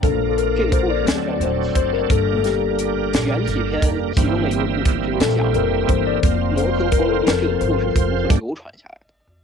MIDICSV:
0, 0, Header, 1, 5, 480
1, 0, Start_track
1, 0, Key_signature, -2, "major"
1, 0, Tempo, 688863
1, 26, Time_signature, 6, 3, 24, 8
1, 5860, End_track
2, 0, Start_track
2, 0, Title_t, "Tine electric piano"
2, 0, Program_c, 0, 4
2, 0, Control_c, 0, 64, 127
2, 13, Note_on_c, 0, 53, 43
2, 20, Note_on_c, 0, 58, 38
2, 24, Note_on_c, 0, 62, 47
2, 24, Note_on_c, 0, 69, 71
2, 35, Control_c, 0, 64, 0
2, 158, Control_c, 0, 64, 127
2, 206, Note_off_c, 0, 69, 0
2, 214, Note_on_c, 0, 69, 59
2, 264, Note_off_c, 0, 69, 0
2, 264, Note_on_c, 0, 70, 75
2, 508, Note_on_c, 0, 72, 84
2, 512, Note_off_c, 0, 70, 0
2, 618, Note_off_c, 0, 72, 0
2, 630, Note_on_c, 0, 74, 86
2, 712, Note_off_c, 0, 53, 0
2, 715, Note_off_c, 0, 58, 0
2, 717, Note_off_c, 0, 62, 0
2, 730, Note_on_c, 0, 54, 43
2, 734, Note_on_c, 0, 57, 44
2, 737, Note_on_c, 0, 60, 50
2, 753, Control_c, 0, 64, 0
2, 888, Control_c, 0, 64, 127
2, 921, Note_off_c, 0, 74, 0
2, 930, Note_on_c, 0, 74, 59
2, 982, Note_off_c, 0, 74, 0
2, 996, Note_on_c, 0, 72, 74
2, 1102, Note_off_c, 0, 72, 0
2, 1232, Note_on_c, 0, 72, 87
2, 1347, Note_on_c, 0, 70, 74
2, 1353, Note_off_c, 0, 72, 0
2, 1431, Note_off_c, 0, 54, 0
2, 1433, Note_off_c, 0, 57, 0
2, 1434, Note_off_c, 0, 60, 0
2, 1455, Note_on_c, 0, 55, 44
2, 1461, Note_on_c, 0, 58, 42
2, 1464, Note_on_c, 0, 62, 52
2, 1470, Note_off_c, 0, 70, 0
2, 1474, Control_c, 0, 64, 0
2, 1474, Note_on_c, 0, 69, 75
2, 1583, Control_c, 0, 64, 127
2, 1643, Note_off_c, 0, 69, 0
2, 1651, Note_on_c, 0, 69, 53
2, 1703, Note_off_c, 0, 69, 0
2, 1711, Note_on_c, 0, 67, 67
2, 1780, Note_off_c, 0, 55, 0
2, 1783, Note_off_c, 0, 58, 0
2, 1784, Note_off_c, 0, 62, 0
2, 2401, Note_off_c, 0, 67, 0
2, 2899, Note_on_c, 0, 52, 47
2, 2903, Note_on_c, 0, 58, 42
2, 2905, Note_on_c, 0, 62, 53
2, 2916, Control_c, 0, 64, 0
2, 3041, Control_c, 0, 64, 127
2, 3222, Note_off_c, 0, 52, 0
2, 3224, Note_off_c, 0, 58, 0
2, 3225, Note_off_c, 0, 62, 0
2, 3630, Note_on_c, 0, 69, 76
2, 3852, Note_off_c, 0, 69, 0
2, 3870, Note_on_c, 0, 70, 79
2, 4093, Note_on_c, 0, 52, 48
2, 4096, Note_on_c, 0, 58, 41
2, 4100, Note_on_c, 0, 62, 51
2, 4105, Note_on_c, 0, 72, 90
2, 4115, Note_off_c, 0, 70, 0
2, 4228, Note_on_c, 0, 74, 92
2, 4230, Note_off_c, 0, 72, 0
2, 4315, Note_off_c, 0, 52, 0
2, 4317, Note_off_c, 0, 58, 0
2, 4319, Note_off_c, 0, 62, 0
2, 4335, Note_on_c, 0, 53, 45
2, 4337, Note_on_c, 0, 58, 44
2, 4341, Note_on_c, 0, 60, 50
2, 4356, Control_c, 0, 64, 0
2, 4480, Control_c, 0, 64, 127
2, 4580, Note_on_c, 0, 72, 77
2, 4598, Note_off_c, 0, 74, 0
2, 4821, Note_on_c, 0, 70, 81
2, 4831, Note_off_c, 0, 72, 0
2, 4940, Note_on_c, 0, 69, 69
2, 4948, Note_off_c, 0, 70, 0
2, 5033, Note_off_c, 0, 53, 0
2, 5033, Note_off_c, 0, 58, 0
2, 5036, Note_off_c, 0, 60, 0
2, 5055, Note_off_c, 0, 69, 0
2, 5062, Note_on_c, 0, 53, 48
2, 5065, Note_on_c, 0, 69, 42
2, 5065, Note_on_c, 0, 70, 76
2, 5068, Note_on_c, 0, 60, 51
2, 5075, Control_c, 0, 64, 0
2, 5198, Control_c, 0, 64, 127
2, 5303, Note_on_c, 0, 72, 76
2, 5313, Note_off_c, 0, 70, 0
2, 5755, Note_off_c, 0, 53, 0
2, 5757, Note_off_c, 0, 69, 0
2, 5758, Note_off_c, 0, 60, 0
2, 5779, Note_on_c, 0, 55, 46
2, 5782, Note_on_c, 0, 58, 45
2, 5784, Note_on_c, 0, 62, 49
2, 5794, Control_c, 0, 64, 0
2, 5860, Note_off_c, 0, 55, 0
2, 5860, Note_off_c, 0, 58, 0
2, 5860, Note_off_c, 0, 62, 0
2, 5860, Note_off_c, 0, 72, 0
2, 5860, End_track
3, 0, Start_track
3, 0, Title_t, "Tonewheel organ"
3, 0, Program_c, 1, 16
3, 17, Note_on_c, 1, 53, 60
3, 19, Note_on_c, 1, 58, 51
3, 20, Note_on_c, 1, 62, 48
3, 21, Note_on_c, 1, 70, 63
3, 735, Note_off_c, 1, 62, 0
3, 741, Note_off_c, 1, 53, 0
3, 741, Note_on_c, 1, 54, 52
3, 742, Note_on_c, 1, 60, 54
3, 743, Note_off_c, 1, 58, 0
3, 743, Note_off_c, 1, 70, 0
3, 744, Note_on_c, 1, 62, 49
3, 744, Note_on_c, 1, 69, 61
3, 1450, Note_off_c, 1, 62, 0
3, 1458, Note_on_c, 1, 55, 60
3, 1458, Note_on_c, 1, 58, 53
3, 1458, Note_on_c, 1, 62, 54
3, 1462, Note_on_c, 1, 70, 64
3, 1464, Note_off_c, 1, 54, 0
3, 1465, Note_off_c, 1, 60, 0
3, 1466, Note_off_c, 1, 69, 0
3, 2875, Note_off_c, 1, 55, 0
3, 2875, Note_off_c, 1, 58, 0
3, 2875, Note_off_c, 1, 62, 0
3, 2877, Note_off_c, 1, 70, 0
3, 2905, Note_on_c, 1, 60, 66
3, 2908, Note_on_c, 1, 64, 67
3, 2909, Note_on_c, 1, 55, 77
3, 2909, Note_on_c, 1, 58, 81
3, 4318, Note_off_c, 1, 60, 0
3, 4320, Note_off_c, 1, 55, 0
3, 4320, Note_off_c, 1, 58, 0
3, 4320, Note_off_c, 1, 64, 0
3, 4345, Note_on_c, 1, 72, 65
3, 4347, Note_on_c, 1, 65, 53
3, 4348, Note_on_c, 1, 58, 57
3, 4349, Note_on_c, 1, 60, 51
3, 5050, Note_off_c, 1, 65, 0
3, 5052, Note_off_c, 1, 60, 0
3, 5052, Note_off_c, 1, 72, 0
3, 5059, Note_on_c, 1, 65, 53
3, 5060, Note_on_c, 1, 60, 53
3, 5060, Note_on_c, 1, 72, 62
3, 5061, Note_on_c, 1, 53, 58
3, 5067, Note_off_c, 1, 58, 0
3, 5780, Note_on_c, 1, 57, 47
3, 5780, Note_on_c, 1, 62, 54
3, 5780, Note_on_c, 1, 74, 67
3, 5782, Note_off_c, 1, 65, 0
3, 5783, Note_off_c, 1, 53, 0
3, 5783, Note_off_c, 1, 60, 0
3, 5783, Note_off_c, 1, 72, 0
3, 5784, Note_on_c, 1, 67, 58
3, 5828, Note_off_c, 1, 57, 0
3, 5828, Note_on_c, 1, 58, 58
3, 5860, Note_off_c, 1, 58, 0
3, 5860, Note_off_c, 1, 62, 0
3, 5860, Note_off_c, 1, 67, 0
3, 5860, Note_off_c, 1, 74, 0
3, 5860, End_track
4, 0, Start_track
4, 0, Title_t, "Upright bass"
4, 0, Program_c, 2, 32
4, 21, Note_on_c, 2, 34, 77
4, 716, Note_off_c, 2, 34, 0
4, 739, Note_on_c, 2, 38, 82
4, 963, Note_off_c, 2, 38, 0
4, 977, Note_on_c, 2, 27, 77
4, 1202, Note_off_c, 2, 27, 0
4, 1222, Note_on_c, 2, 30, 68
4, 1445, Note_off_c, 2, 30, 0
4, 1462, Note_on_c, 2, 31, 89
4, 2157, Note_off_c, 2, 31, 0
4, 2185, Note_on_c, 2, 34, 76
4, 2407, Note_off_c, 2, 34, 0
4, 2425, Note_on_c, 2, 31, 74
4, 2647, Note_off_c, 2, 31, 0
4, 2662, Note_on_c, 2, 29, 67
4, 2885, Note_off_c, 2, 29, 0
4, 2903, Note_on_c, 2, 31, 89
4, 3597, Note_off_c, 2, 31, 0
4, 3626, Note_on_c, 2, 34, 93
4, 3847, Note_off_c, 2, 34, 0
4, 3862, Note_on_c, 2, 29, 77
4, 4085, Note_off_c, 2, 29, 0
4, 4102, Note_on_c, 2, 31, 74
4, 4325, Note_off_c, 2, 31, 0
4, 4344, Note_on_c, 2, 29, 84
4, 5037, Note_off_c, 2, 29, 0
4, 5063, Note_on_c, 2, 29, 77
4, 5285, Note_off_c, 2, 29, 0
4, 5303, Note_on_c, 2, 31, 79
4, 5525, Note_off_c, 2, 31, 0
4, 5544, Note_on_c, 2, 29, 73
4, 5766, Note_off_c, 2, 29, 0
4, 5784, Note_on_c, 2, 31, 83
4, 5860, Note_off_c, 2, 31, 0
4, 5860, End_track
5, 0, Start_track
5, 0, Title_t, "Drums"
5, 21, Note_on_c, 9, 36, 103
5, 22, Note_on_c, 9, 42, 73
5, 91, Note_off_c, 9, 36, 0
5, 92, Note_off_c, 9, 42, 0
5, 265, Note_on_c, 9, 42, 44
5, 334, Note_off_c, 9, 42, 0
5, 502, Note_on_c, 9, 36, 80
5, 503, Note_on_c, 9, 42, 64
5, 572, Note_off_c, 9, 36, 0
5, 573, Note_off_c, 9, 42, 0
5, 746, Note_on_c, 9, 42, 73
5, 755, Note_on_c, 9, 38, 93
5, 816, Note_off_c, 9, 42, 0
5, 825, Note_off_c, 9, 38, 0
5, 982, Note_on_c, 9, 42, 44
5, 1052, Note_off_c, 9, 42, 0
5, 1221, Note_on_c, 9, 42, 62
5, 1222, Note_on_c, 9, 36, 71
5, 1291, Note_off_c, 9, 42, 0
5, 1292, Note_off_c, 9, 36, 0
5, 1463, Note_on_c, 9, 36, 95
5, 1463, Note_on_c, 9, 42, 80
5, 1532, Note_off_c, 9, 42, 0
5, 1533, Note_off_c, 9, 36, 0
5, 1701, Note_on_c, 9, 42, 46
5, 1712, Note_on_c, 9, 38, 31
5, 1771, Note_off_c, 9, 42, 0
5, 1781, Note_off_c, 9, 38, 0
5, 1941, Note_on_c, 9, 42, 65
5, 2011, Note_off_c, 9, 42, 0
5, 2184, Note_on_c, 9, 42, 71
5, 2192, Note_on_c, 9, 38, 93
5, 2253, Note_off_c, 9, 42, 0
5, 2262, Note_off_c, 9, 38, 0
5, 2421, Note_on_c, 9, 42, 44
5, 2490, Note_off_c, 9, 42, 0
5, 2664, Note_on_c, 9, 36, 77
5, 2664, Note_on_c, 9, 42, 66
5, 2733, Note_off_c, 9, 36, 0
5, 2734, Note_off_c, 9, 42, 0
5, 2904, Note_on_c, 9, 36, 110
5, 2904, Note_on_c, 9, 42, 82
5, 2973, Note_off_c, 9, 42, 0
5, 2974, Note_off_c, 9, 36, 0
5, 3143, Note_on_c, 9, 42, 44
5, 3212, Note_off_c, 9, 42, 0
5, 3382, Note_on_c, 9, 42, 67
5, 3383, Note_on_c, 9, 36, 88
5, 3451, Note_off_c, 9, 42, 0
5, 3453, Note_off_c, 9, 36, 0
5, 3625, Note_on_c, 9, 42, 74
5, 3633, Note_on_c, 9, 38, 97
5, 3695, Note_off_c, 9, 42, 0
5, 3703, Note_off_c, 9, 38, 0
5, 3862, Note_on_c, 9, 42, 43
5, 3931, Note_off_c, 9, 42, 0
5, 4103, Note_on_c, 9, 36, 79
5, 4103, Note_on_c, 9, 42, 64
5, 4172, Note_off_c, 9, 42, 0
5, 4173, Note_off_c, 9, 36, 0
5, 4341, Note_on_c, 9, 42, 83
5, 4343, Note_on_c, 9, 36, 102
5, 4411, Note_off_c, 9, 42, 0
5, 4412, Note_off_c, 9, 36, 0
5, 4581, Note_on_c, 9, 42, 46
5, 4651, Note_off_c, 9, 42, 0
5, 4821, Note_on_c, 9, 42, 68
5, 4823, Note_on_c, 9, 36, 80
5, 4890, Note_off_c, 9, 42, 0
5, 4892, Note_off_c, 9, 36, 0
5, 5064, Note_on_c, 9, 42, 73
5, 5072, Note_on_c, 9, 38, 106
5, 5134, Note_off_c, 9, 42, 0
5, 5142, Note_off_c, 9, 38, 0
5, 5302, Note_on_c, 9, 42, 45
5, 5371, Note_off_c, 9, 42, 0
5, 5545, Note_on_c, 9, 36, 83
5, 5546, Note_on_c, 9, 42, 63
5, 5614, Note_off_c, 9, 36, 0
5, 5616, Note_off_c, 9, 42, 0
5, 5784, Note_on_c, 9, 42, 82
5, 5785, Note_on_c, 9, 36, 111
5, 5854, Note_off_c, 9, 36, 0
5, 5854, Note_off_c, 9, 42, 0
5, 5860, End_track
0, 0, End_of_file